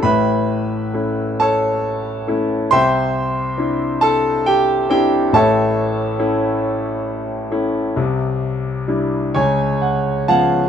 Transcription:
<<
  \new Staff \with { instrumentName = "Grand piano" } { \time 6/8 \key a \major \tempo 4. = 45 << { <b' e'' b''>4. <a' cis'' a''>4. | <c'' e'' g'' c'''>4. <a' a''>8 <g' g''>8 <g' g''>8 | <a' cis'' e'' a''>2.~ | <a' cis'' e'' a''>4. <cis'' gis''>4 <fis'' a''>8 | } \\ { r2. | r2. | r2. | r2 fis''8 eis''8 | } >> }
  \new Staff \with { instrumentName = "Grand piano" } { \time 6/8 \key a \major <a,, a,>4 <a cis' e'>4 r8 <a cis' e'>8 | <c, c>4 <c' d' e'>4 r8 <c' d' e'>8 | <a,, a,>4 <a cis' e'>4 r8 <a cis' e'>8 | <c, c>4 <g d' e'>8 <cis, cis>4 <eis b cis'>8 | }
>>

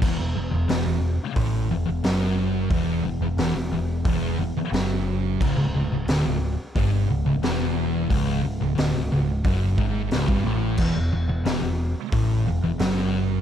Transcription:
<<
  \new Staff \with { instrumentName = "Distorted electric guitar" } { \clef bass \time 4/4 \key e \mixolydian \tempo 4 = 89 e,16 e,16 e,16 e,16 e,16 e,8 r16 a,8 e,16 e,16 fis,4 | e,8 e,16 e,16 e,16 e,16 e,8 e,8 e,16 r16 fis,4 | cis,16 cis,16 cis,16 cis,16 d,16 cis,8 r16 g,8 cis,16 cis,16 e,4 | cis,8 cis,16 cis,16 d,16 cis,16 cis,8 fis,8 gis,8 cis,16 g,16 a,8 |
e,16 e,16 e,16 e,16 e,16 e,8 r16 a,8 e,16 e,16 fis,4 | }
  \new Staff \with { instrumentName = "Distorted electric guitar" } { \clef bass \time 4/4 \key e \mixolydian e,16 e,16 e,16 e,16 e,16 e,8 r16 a,8 e,16 e,16 fis,4 | e,8 e,16 e,16 e,16 e,16 e,8 e,8 e,16 r16 fis,4 | cis,16 cis,16 cis,16 cis,16 d,16 cis,8 r16 g,8 cis,16 cis,16 e,4 | cis,8 cis,16 cis,16 d,16 cis,16 cis,8 fis,8 gis,8 cis,16 g,16 a,8 |
e,16 e,16 e,16 e,16 e,16 e,8 r16 a,8 e,16 e,16 fis,4 | }
  \new Staff \with { instrumentName = "Picked electric bass" } { \clef bass \time 4/4 \key e \mixolydian e,,16 e,,16 e,,16 e,,16 e,,16 e,,8 r16 a,,8 e,,16 e,,16 fis,,4 | e,,8 e,,16 e,,16 e,,16 e,,16 e,,8 e,,8 e,,16 r16 fis,,4 | cis,,16 cis,,16 cis,,16 cis,,16 d,,16 cis,,8 r16 g,,8 cis,,16 cis,,16 e,,4 | cis,,8 cis,,16 cis,,16 d,,16 cis,,16 cis,,8 fis,,8 gis,,8 cis,,16 g,,16 a,,8 |
e,,16 e,,16 e,,16 e,,16 e,,16 e,,8 r16 a,,8 e,,16 e,,16 fis,,4 | }
  \new DrumStaff \with { instrumentName = "Drums" } \drummode { \time 4/4 <cymc bd>4 <hho sn>4 <hho bd>4 <hho sn>4 | <hho bd>4 <hho sn>4 <hho bd>4 <hho sn>4 | <cymc bd>4 <hho sn>4 <hho bd>4 <hho sn>4 | <hho bd>4 <hho sn>4 <hho bd>8 bd8 <hho sn>16 bd8. |
<cymc bd>4 <hho sn>4 <hho bd>4 <hho sn>4 | }
>>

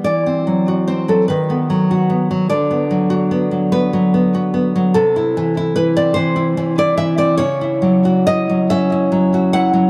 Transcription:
\new Staff \with { instrumentName = "Nylon-string guitar" } { \time 6/8 \key b \phrygian \tempo 4. = 49 << { d''4 c''16 a'16 b'4. | d''4. b'4. | a'4 b'16 d''16 c''8. d''16 e''16 d''16 | cis''4 dis''8 e''4 fis''8 | } \\ { e16 c'16 fis16 fis'16 c'16 fis16 dis16 b16 fis16 fis'16 b16 fis16 | d16 b16 fis16 fis'16 b16 fis16 b16 fis16 b16 fis'16 b16 fis16 | c16 e'16 e16 e'16 e16 c'16 e16 e'16 e16 e'16 e16 c'16 | cis16 e'16 fis16 fis'16 e'16 fis16 cis'16 e'16 fis16 fis'16 e'16 fis16 | } >> }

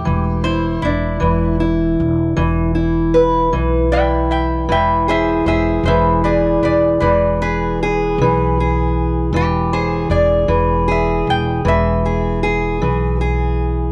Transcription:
<<
  \new Staff \with { instrumentName = "Resonator guitar played with a steel bar" } { \time 12/8 \key e \dorian \tempo 4. = 52 g'8 c''8 e'4 r2. <e'' g''>8 <e'' g''>8 | <e'' g''>8 <c'' e''>8 <c'' e''>8 <c'' e''>8 <b' d''>8 <b' d''>8 <b' d''>8 b'2 r8 | g'8 c''8 d''4 e''8 g''8 e''2 r4 | }
  \new Staff \with { instrumentName = "Steel-string acoustic guitar" } { \time 12/8 \key e \dorian << { r8 e'8 d'4 e'4. e'8 b'4 e'4 | r8 gis'8 gis'4 gis'4. gis'8 gis'4 gis'4 | r8 gis'8 gis'4 gis'4. gis'8 gis'4 gis'4 | } \\ { e4. e4. e4. e4. | e4. e4. e4. e4. | e4. e4. e4. e4. | } >> }
  \new Staff \with { instrumentName = "Upright bass" } { \clef bass \time 12/8 \key e \dorian e,,4 e,,8 e,,4 e,,8 e,,4. b,,4. | e,,4 e,,8 e,,4 e,,8 e,,4. b,,4. | e,,4 e,,8 e,,4 e,,8 e,,4. b,,4. | }
>>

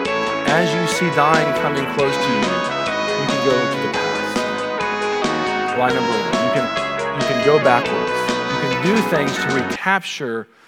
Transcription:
<<
  \new Staff \with { instrumentName = "Clean electric guitar" } { \time 9/8 \key fis \dorian \tempo 4. = 92 a'8 cis''8 e''4 cis''8 a'8 e''8 a'4 | gis'8 b'8 dis''4 b'8 gis'8 dis''8 fis'4 | gis'8 b'8 dis''4 b'8 gis'8 dis''8 fis'4 | ais'8 cis''8 e''4 cis''8 ais'8 e''8 gis'4 |
a'8 b'8 dis''4 b'8 gis'8 dis''8 fis'4 | }
  \new Staff \with { instrumentName = "Trumpet" } { \time 9/8 \key fis \dorian cis''4 a'4 b'2 r8 | b'4 cis''8 e''8 dis''4 cis''4 b'8 | b'4 b'4 gis'4 fis'4 r8 | ais'4 cis''8 e''4 r8 dis''4 cis''8 |
b'2.~ b'8 r4 | }
  \new Staff \with { instrumentName = "Clean electric guitar" } { \time 9/8 \key fis \dorian << { e'8 cis'8 e'8 cis'8 fis'8 cis'8 e'8 fis'8 e'8 | dis'8 gis16 b16 dis'8 b8 fis'8 b2 | dis'8 b8 dis'8 b8 fis'8 gis16 b16 dis'8 dis'8 dis'8 | e'8 gis8 e'8 gis8 gis'8 gis8 e'8 gis'8 e'8 |
dis'8 b8 dis'8 b8 a'8 b8 dis'8 a'8 dis'8 | } \\ { a,4 e4. e4. a,8 | cis4 e4. gis,8 cis8 b,8 a,8 | gis,4 gis4. dis4. gis,8 | fis,4 fis4. cis4. fis,8 |
b,4 fis4. fis,4. b,8 | } >> }
  \new Staff \with { instrumentName = "Fingered electric bass" } { \clef bass \time 9/8 \key fis \dorian a,,8 a,,4. a,,4 e,8 e,4 | cis,8 cis,4 cis,8 gis,,4. cis4 | gis,,8 gis,,4. gis,,4 dis,8 gis,,4 | fis,,8 fis,,4 fis,,8 cis,4. ais,,4 |
b,,8 b,,4. b,,4 fis,8 fis,4 | }
  \new DrumStaff \with { instrumentName = "Drums" } \drummode { \time 9/8 <hh bd>8 <hh bd>8 <hh sn>8 hh8 <hh bd>8 hh8 <hh sn>8 <hh bd>8 hh8 | <hh bd>8 <hh sn>8 <hh sn>8 <hh sn>8 <hh bd>8 hh8 <hh sn>8 <hh bd>8 hh8 | <hh bd>8 <hh bd>8 <hh sn>8 hh8 <hh bd>8 hh8 <hh sn>8 <hh bd>8 hh8 | <hh bd>8 hh8 <hh sn>8 hh8 <hh bd>8 hh8 <hh sn>8 <hh bd>8 hh8 |
<hh bd>8 <hh bd>8 <hh sn>8 bd16 tommh16 bd16 sn16 sn8 bd16 sn8 sn16 tomfh16 sn16 | }
>>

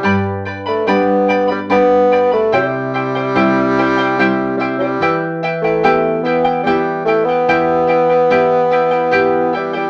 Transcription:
<<
  \new Staff \with { instrumentName = "Charango" } { \time 3/4 \key e \minor \tempo 4 = 73 <g' b' d'' g'' b''>8 <b' d'' g'' b''>16 <b' d'' b''>16 <g' b' d'' g'' b''>8 <b' d'' g'' b''>16 <b' d'' b''>16 <g' b' d'' g'' b''>8 <b' d'' g'' b''>16 <b' d'' b''>16 | <e' g' c'' e'' g''>8 <e' c'' e'' g''>16 <e' c'' g''>16 <e' g' c'' e'' g''>8 <e' c'' e'' g''>16 <e' c'' g''>16 <e' g' c'' e'' g''>8 <e' c'' e'' g''>16 <e' c'' g''>16 | <e' g' b' e'' g''>8 <e' b' e'' g''>16 <e' b' g''>16 <e' g' b' e'' g''>8 <e' b' e'' g''>16 <e' b' g''>16 <e' g' b' e'' g''>8 <e' b' e'' g''>16 <e' b' g''>16 | <e' g' b' e'' g''>8 <e' b' e'' g''>16 <e' b' g''>16 <e' g' b' e'' g''>8 <e' b' e'' g''>16 <e' b' g''>16 <e' g' b' e'' g''>8 <e' b' e'' g''>16 <e' b' g''>16 | }
  \new Staff \with { instrumentName = "Nylon-string guitar" } { \time 3/4 \key e \minor g,4 <g b d'>4 <g b d'>4 | c4 <g c' e'>4 <g c' e'>4 | e4 <b e' g'>4 <b e' g'>4 | e4 <b e' g'>4 <b e' g'>4 | }
  \new Staff \with { instrumentName = "Bassoon" } { \clef bass \time 3/4 \key e \minor g8 r16 a16 b8. g16 b8. a16 | g2~ g8 g16 g16~ | g8 r16 a8. b8 g8 a16 b16~ | b2~ b8 g16 g16 | }
>>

